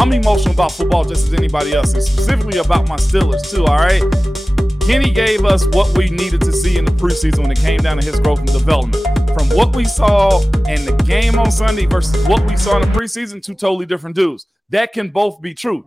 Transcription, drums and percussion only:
0.00 kick, closed hi-hat
0.12 closed hi-hat
0.23 open hi-hat
0.35 closed hi-hat
0.46 kick, open hi-hat
0.58 closed hi-hat
0.69 open hi-hat
0.80 closed hi-hat
0.92 kick, closed hi-hat
1.03 closed hi-hat
1.15 open hi-hat
1.26 closed hi-hat
1.38 kick, closed hi-hat
1.49 closed hi-hat
1.60 open hi-hat
1.72 closed hi-hat
1.83 kick, closed hi-hat
1.95 closed hi-hat
2.06 open hi-hat
2.18 open hi-hat
2.29 kick, closed hi-hat
2.41 closed hi-hat
2.52 open hi-hat
2.64 closed hi-hat
2.75 kick, closed hi-hat
2.87 closed hi-hat
2.98 open hi-hat
3.09 closed hi-hat
3.21 kick, closed hi-hat
3.32 closed hi-hat
3.44 open hi-hat
3.55 closed hi-hat
3.67 kick, closed hi-hat
3.78 closed hi-hat
3.90 open hi-hat
4.01 closed hi-hat
4.12 kick, open hi-hat
4.24 closed hi-hat
4.35 open hi-hat
4.47 closed hi-hat
4.58 kick, closed hi-hat
4.70 closed hi-hat
4.81 open hi-hat
4.93 closed hi-hat
5.04 kick, closed hi-hat
5.15 closed hi-hat
5.27 open hi-hat
5.38 closed hi-hat
5.50 kick, closed hi-hat
5.61 closed hi-hat
5.73 open hi-hat
5.84 open hi-hat
5.96 kick, closed hi-hat
6.07 closed hi-hat
6.18 open hi-hat
6.30 closed hi-hat
6.41 kick, closed hi-hat
6.53 closed hi-hat
6.64 open hi-hat
6.76 closed hi-hat
6.87 kick, closed hi-hat
6.99 closed hi-hat
7.10 open hi-hat
7.22 closed hi-hat
7.33 kick, closed hi-hat
7.44 closed hi-hat
7.56 open hi-hat
7.67 closed hi-hat
7.79 kick, open hi-hat
7.90 closed hi-hat
8.02 open hi-hat
8.13 closed hi-hat
8.24 kick, closed hi-hat
8.36 closed hi-hat
8.47 open hi-hat
8.59 closed hi-hat
8.70 kick, closed hi-hat
8.82 closed hi-hat
8.93 open hi-hat
9.05 closed hi-hat
9.16 kick, closed hi-hat
9.28 closed hi-hat
9.39 open hi-hat
9.51 open hi-hat
9.62 kick, closed hi-hat
9.73 closed hi-hat
9.85 open hi-hat
9.96 closed hi-hat
10.08 kick, closed hi-hat
10.19 closed hi-hat
10.31 open hi-hat
10.42 closed hi-hat
10.53 kick, closed hi-hat
10.65 closed hi-hat
10.76 open hi-hat
10.88 closed hi-hat
10.99 kick, closed hi-hat
11.11 closed hi-hat
11.22 open hi-hat
11.34 closed hi-hat
11.45 kick, open hi-hat
11.57 closed hi-hat
11.68 open hi-hat
11.80 closed hi-hat
11.91 kick, closed hi-hat
12.02 closed hi-hat
12.14 open hi-hat
12.25 closed hi-hat
12.37 kick, closed hi-hat
12.48 closed hi-hat
12.60 open hi-hat
12.71 closed hi-hat
12.83 kick, closed hi-hat
12.94 closed hi-hat

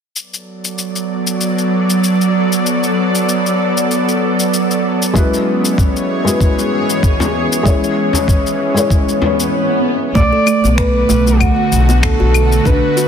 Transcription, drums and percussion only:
0.16 shaker
0.34 shaker
0.65 shaker
0.78 shaker
0.96 shaker
1.27 shaker
1.41 shaker
1.58 shaker
1.90 shaker
2.04 shaker
2.21 shaker
2.52 shaker
2.66 shaker
2.84 shaker
3.15 shaker
3.29 shaker
3.46 shaker
3.77 shaker
3.91 shaker
4.09 shaker
4.40 shaker
4.54 shaker
4.71 shaker
5.02 shaker
5.16 kick, shaker
5.34 shaker
5.65 shaker
5.78 kick, shaker
5.96 shaker
6.28 shaker
6.41 kick, shaker
6.59 shaker
6.90 shaker
7.03 kick, shaker
7.20 frame drum, shaker
7.53 shaker
7.66 kick, shaker
7.84 shaker
8.13 frame drum, shaker
8.28 kick, shaker
8.47 shaker
8.77 shaker
8.90 kick, shaker
9.09 shaker
9.22 frame drum
9.40 shaker
10.15 kick, shaker
10.47 claves, shaker
10.65 shaker
10.78 finger snap, kick, shaker
11.10 shaker
11.27 shaker
11.40 kick, claves, shaker
11.72 shaker
11.90 shaker
12.03 finger snap, kick, shaker
12.34 claves, shaker
12.52 shaker
12.66 kick, shaker
12.97 shaker

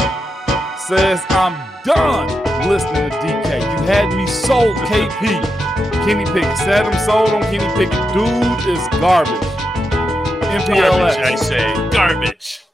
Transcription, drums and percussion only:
0.48 kick, snare, high conga, low agogo, shekere
0.97 kick, snare, high conga, low agogo, shekere
1.30 kick, snare, high conga, low agogo, shekere
1.96 kick, closed hi-hat, high conga, low agogo, shekere
2.13 closed hi-hat, low agogo
2.28 closed hi-hat, high conga, shekere
2.46 snare, closed hi-hat, low conga, low agogo
2.54 shekere
2.62 closed hi-hat, high conga, shekere
2.78 closed hi-hat, low conga, low agogo, shekere
2.87 shekere
2.94 kick, closed hi-hat, high conga, shekere
3.03 low conga
3.11 closed hi-hat, low conga, low agogo, shekere
3.27 closed hi-hat, high conga, low agogo
3.44 snare, closed hi-hat, low conga, shekere
3.60 closed hi-hat, high conga, low agogo, shekere
3.69 low conga, shekere
3.77 closed hi-hat, low conga
3.86 shekere
3.93 kick, closed hi-hat, high conga, low agogo, shekere
4.11 closed hi-hat, low conga, low agogo
4.26 closed hi-hat, high conga, shekere
4.43 snare, closed hi-hat, low conga, low agogo
4.51 low conga, shekere
4.59 closed hi-hat, high conga, shekere
4.76 closed hi-hat, low conga, low agogo, shekere
4.85 shekere
4.93 kick, closed hi-hat, high conga, shekere
5.02 low conga
5.10 closed hi-hat, low conga, low agogo, shekere
5.26 closed hi-hat, high conga, low agogo, shekere
5.42 snare, closed hi-hat, low conga, shekere
5.59 snare, closed hi-hat, high conga, low agogo, shekere
5.68 low conga, shekere
5.76 kick, closed hi-hat, low conga
5.84 shekere
5.93 kick, closed hi-hat, high conga, low agogo, shekere
6.09 closed hi-hat, low conga, low agogo
6.25 closed hi-hat, high conga, shekere
6.42 snare, closed hi-hat, low conga, low agogo
6.50 low conga, shekere
6.58 closed hi-hat, high conga, shekere
6.75 closed hi-hat, low conga, low agogo, shekere
6.84 shekere
6.92 kick, closed hi-hat, high conga, shekere
7.02 low conga
7.09 closed hi-hat, low conga, low agogo, shekere
7.26 closed hi-hat, high conga, low agogo, shekere
7.42 snare, closed hi-hat, low conga, shekere
7.59 snare, closed hi-hat, high conga, low agogo, shekere
7.69 low conga, shekere
7.75 closed hi-hat, low conga
7.85 shekere
7.92 kick, closed hi-hat, high conga, low agogo, shekere
8.01 low conga, shekere
8.08 closed hi-hat, low conga, low agogo
8.19 shekere
8.25 closed hi-hat, high conga, shekere
8.34 shekere
8.42 snare, closed hi-hat, low conga, low agogo, shekere
8.51 shekere
8.59 closed hi-hat, high conga, shekere
8.75 closed hi-hat, low conga, low agogo
8.92 kick, closed hi-hat, high conga, shekere
9.01 shekere
9.09 closed hi-hat, low conga, low agogo, shekere
9.17 low conga
9.25 closed hi-hat, high conga, low conga, low agogo, shekere
9.34 low conga, shekere
9.42 snare, closed hi-hat, low conga, shekere
9.58 closed hi-hat, high conga, low agogo, shekere
9.68 low conga
9.75 kick, closed hi-hat, low conga
9.84 shekere
9.91 kick, closed hi-hat, high conga, low agogo, shekere
10.08 closed hi-hat, low conga, low agogo
10.25 closed hi-hat, high conga, shekere
10.41 snare, closed hi-hat, low conga, low agogo
10.50 low conga, shekere
10.59 closed hi-hat, high conga, shekere
10.74 closed hi-hat, low conga, low agogo, shekere
10.84 shekere
10.92 kick, closed hi-hat, high conga, shekere
11.00 low conga
11.08 closed hi-hat, low conga, low agogo, shekere
11.24 closed hi-hat, high conga, low agogo, shekere
11.41 snare, closed hi-hat, low conga, shekere
11.58 closed hi-hat, high conga, low agogo, shekere
11.67 low conga, shekere
11.74 closed hi-hat, low conga
11.92 kick, closed hi-hat, high conga, low agogo, shekere
12.08 closed hi-hat, low conga, low agogo
12.25 closed hi-hat, high conga, shekere

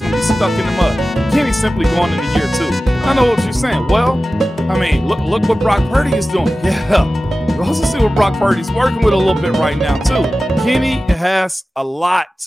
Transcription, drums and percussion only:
0.13 closed hi-hat, low agogo
0.29 snare, closed hi-hat, high conga, low conga
0.47 closed hi-hat, low conga, low agogo
0.56 low conga
0.64 closed hi-hat, low agogo
0.81 kick, closed hi-hat, high conga
0.90 low conga
0.98 closed hi-hat, low agogo
1.16 snare, closed hi-hat, low conga
1.32 snare, closed hi-hat, high conga, low agogo
1.42 low conga
1.50 kick, closed hi-hat
1.67 closed hi-hat, low agogo
1.77 low conga
1.84 kick, closed hi-hat, high conga, low agogo
2.01 closed hi-hat, low conga
2.10 low conga
2.18 closed hi-hat, low conga, low agogo
2.35 snare, closed hi-hat, high conga, low conga
2.44 low conga
2.52 closed hi-hat, low conga, low agogo
2.61 low conga
2.69 closed hi-hat, low conga, low agogo
2.86 kick, closed hi-hat, high conga
2.95 low conga
3.03 closed hi-hat, low agogo
3.12 low conga
3.20 closed hi-hat, low conga
3.38 snare, closed hi-hat, high conga, low agogo
3.47 low conga
3.55 kick, closed hi-hat, low conga
3.72 closed hi-hat, low conga, low agogo
3.80 low conga
3.89 kick, crash, high conga, low conga, low agogo
4.06 closed hi-hat, low conga
4.23 closed hi-hat, low agogo
4.32 low conga
4.40 snare, closed hi-hat, high conga
4.57 closed hi-hat, low conga, low agogo
4.67 low conga
4.75 closed hi-hat, low agogo
4.84 low conga
4.92 kick, closed hi-hat, high conga, low conga
5.01 low conga
5.09 closed hi-hat, low agogo
5.18 low conga
5.26 closed hi-hat, low conga
5.36 low conga
5.43 snare, closed hi-hat, high conga, low conga, low agogo
5.53 low conga
5.60 closed hi-hat, low conga
5.77 kick, closed hi-hat, low conga, low agogo
5.94 kick, closed hi-hat, high conga, low conga, low agogo
6.12 closed hi-hat, low conga
6.29 closed hi-hat, low agogo
6.39 low conga
6.46 snare, closed hi-hat, high conga
6.63 closed hi-hat, low conga, low agogo
6.72 low conga
6.80 snare, closed hi-hat, low agogo
6.90 low conga
6.97 kick, closed hi-hat, high conga, low conga
7.07 low conga
7.14 closed hi-hat, low agogo
7.24 low conga
7.31 closed hi-hat, low conga
7.41 low conga
7.48 snare, closed hi-hat, high conga, low conga, low agogo
7.58 low conga
7.66 closed hi-hat, low conga
7.82 kick, closed hi-hat, low conga, low agogo
8.00 kick, closed hi-hat, high conga, low conga, low agogo
8.17 closed hi-hat, low conga
8.34 closed hi-hat, low agogo
8.43 low conga
8.51 snare, closed hi-hat, high conga
8.68 closed hi-hat, low agogo
8.77 low conga
8.85 snare, closed hi-hat, low agogo
8.95 low conga
9.02 kick, closed hi-hat, high conga, low conga
9.12 low conga
9.19 closed hi-hat, low agogo
9.29 low conga
9.37 closed hi-hat
9.46 low conga
9.54 snare, closed hi-hat, high conga, low conga, low agogo
9.64 low conga
9.71 closed hi-hat, low conga
9.88 kick, closed hi-hat, low conga, low agogo
10.05 kick, closed hi-hat, high conga, low agogo
10.22 closed hi-hat, low conga
10.39 closed hi-hat, low agogo
10.50 low conga
10.57 snare, closed hi-hat, high conga, low conga
10.75 closed hi-hat, low conga, low agogo
10.83 low conga
10.92 snare, closed hi-hat, low agogo
11.08 kick, closed hi-hat, high conga, low conga

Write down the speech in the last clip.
going to be stuck in the mud. Kenny's simply going into year two. And I know what you're saying. Well, I mean, look, look what Brock Purdy is doing. Yeah. You also see what Brock Purdy's working with a little bit right now, too. Kenny has a lot